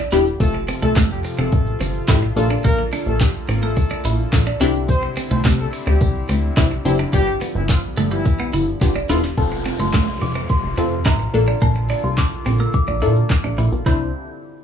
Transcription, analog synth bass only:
0.12 E1
0.40 F1
0.82 C2
0.96 F2
1.38 F1
1.53 A1
1.80 G1
2.08 A1
2.36 A#1
2.65 A#1
3.06 A#1
3.48 A1
4.05 A#1
4.33 A#1
4.61 C2
5.31 C2
5.45 C3
5.87 D2
6.01 C2
6.29 D2
6.57 C2
6.85 F#1
7.13 G1
7.55 G1
7.97 G1
8.53 G1
8.81 F1
9.09 E1
9.37 F1
9.80 G1
10.22 F1
10.64 F1
10.78 F2
11.06 A1
11.34 A#1
11.62 A#1
12.04 C2
12.46 A#1
12.88 A#1
13.02 A#2
13.44 A#1
13.58 A#1
13.72 B1
13.86 C2

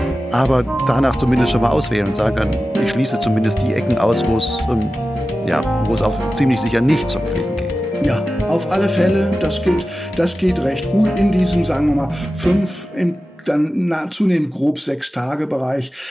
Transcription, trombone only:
Already playing: F3
0.67 D#4
0.79 C#4
1.01 C4
1.15 A#3
1.35 G#3
2.07 G#3
2.39 D#3
2.74 G3
3.09 G#3
3.44 G3
3.77 F3
4.13 A#3
4.48 A#3
4.96 A#3
5.17 D3
5.30 G3
5.50 A#3
5.64 C4
5.86 D#3
5.98 A3
6.19 A#3
6.33 A#3
6.54 C4
7.00 F3
7.22 D3
7.35 F3
7.70 D3
7.93 F3
8.39 G#3
8.61 D#3
8.74 F3
9.08 D#3
9.29 G#3
10.48 A#3
10.69 D3
10.82 F3
11.04 G#3
11.18 G#3
12.42 G2

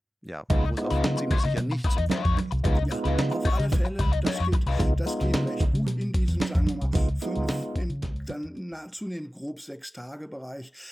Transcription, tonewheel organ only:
0.50 G#3 B3 D#4 F4
0.77 G#3 B3 D#4 E4
0.84 F4
2.65 G#3 B3 D#4 F4
2.92 G#3 B3 D#4 F4
4.79 G#3 B3 D#4 F4
5.06 G#3 B3 D#4 F4
6.94 G#3 B3 D#4 F4
7.22 G#3 B3 D#4 E4
7.28 F4

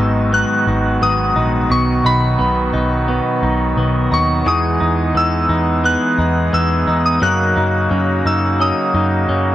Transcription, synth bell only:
Already playing: E6
0.34 F#6
1.03 D#6
1.71 C#6
2.06 B5
4.14 C#6
4.48 D#6
5.17 E6
5.85 F#6
6.54 E6
7.06 D#6
7.23 F#6
8.27 E6
8.61 D#6

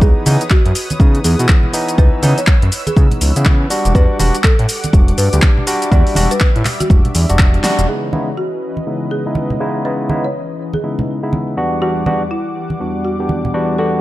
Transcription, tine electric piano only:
0.01 E3 B3 D#4
0.26 E3 B3 D#4
0.99 E3 B3 D#4
1.39 E3 B3 E4
1.73 E3 B3 D#4
1.98 E3 B3 D#4
2.22 E3 B3 D#4
2.96 E3 B3 D#4
3.36 E3 B3 E4
3.70 G3 D4 F#4
3.95 G3 D4 F#4
4.19 G3 D4 F#4
4.93 G3 D4 F#4
5.32 G3 D4 G4
5.67 G3 D4 F#4
5.91 G3 D4 F#4
6.16 G3 D4 F#4
6.90 G3 D4 F#4
7.29 G3 D4 F#4
7.63 G3 D4 F#4
7.88 C#3 G#3 B3 D#4 E4
8.13 C#3 G#3 B3 D#4 E4
8.86 C#3 G#3 B3 D#4 E4
9.26 C#3 G#3 B3 D#4 E4
9.60 C#3 G#3 B3 D#4 E4
9.85 C#3 G#3 B3 D#4 E4
10.09 C#3 G#3 B3 D#4 E4
10.83 C#3 G#3 B3 D#4 E4
11.23 C#3 G#3 B3 D#4 E4
11.57 E2 G3 B3 D4 F#4
11.81 E2 G3 B3 D4 F#4
12.06 E2 G3 B3 D4 F#4
12.80 E2 G3 B3 D4 F#4
13.19 E2 G3 B3 D4 G4
13.54 E2 G3 B3 D4 F#4
13.78 E2 G3 B3 D4 F#4

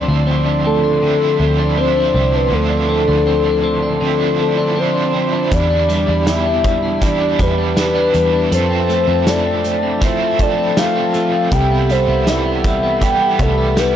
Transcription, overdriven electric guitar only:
Already playing: D3 F3 C4 D4 E4
1.01 F3 C4 D4
1.05 E4
1.75 F3 C4 D4
1.80 E4
2.49 D3 F3
2.53 C4 D4 E4
4.00 F3 C4 D4
4.05 E4
4.75 F3 C4 D4
4.80 E4
5.49 E2 B2 E3
5.54 G3 D4 E4
7.00 E3 G3 D4
7.05 E4
7.75 E3 G3 D4
7.80 E4
8.50 F3 A3
8.54 C4 E4
10.00 F3 A3 C4
10.05 E4
10.75 F3 A3 C4
11.49 C3 E3 G3
11.57 E4
13.00 E3 G3 B3
13.05 E4
13.76 E3 G3 B3
13.80 E4

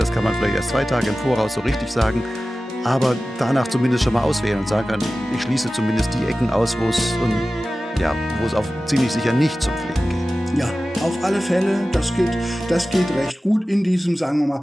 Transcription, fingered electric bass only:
0.01 A#1
2.02 F#1
4.01 G#1
5.99 A#1
6.98 A#1
7.97 D#2
9.95 F2
11.94 A#1

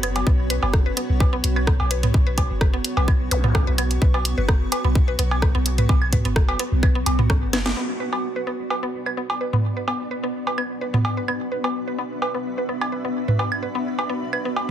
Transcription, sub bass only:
Already playing: F#1
0.27 B1
0.63 F#1
1.09 B1
1.44 B1
1.80 B1
2.14 B1
2.50 F#1
2.97 B1
3.31 B1
3.67 B1
4.02 B1
4.38 F#1
4.84 B1
5.19 B1
5.55 B1
5.89 B1
6.25 F#1
6.72 B1
7.06 B1
7.42 F#1
7.77 B1
8.13 F#1
8.59 B1
8.94 B1
9.30 B1
9.64 B1
10.00 F#1
10.47 B1
10.81 B1
11.17 B1
11.52 B1
11.88 F#1
12.34 B1
12.69 B1
13.05 B1
13.39 B1
13.75 F#1
14.22 B1
14.56 B1

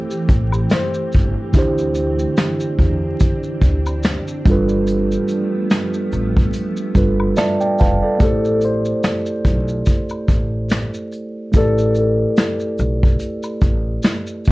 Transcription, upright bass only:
0.29 A1
1.15 G1
1.54 D2
2.79 E2
3.62 D2
4.46 G1
6.12 A1
6.95 G1
7.81 F1
8.20 A1
9.45 B1
10.28 A1
11.54 A1
12.79 B1
13.62 A1
14.48 G1

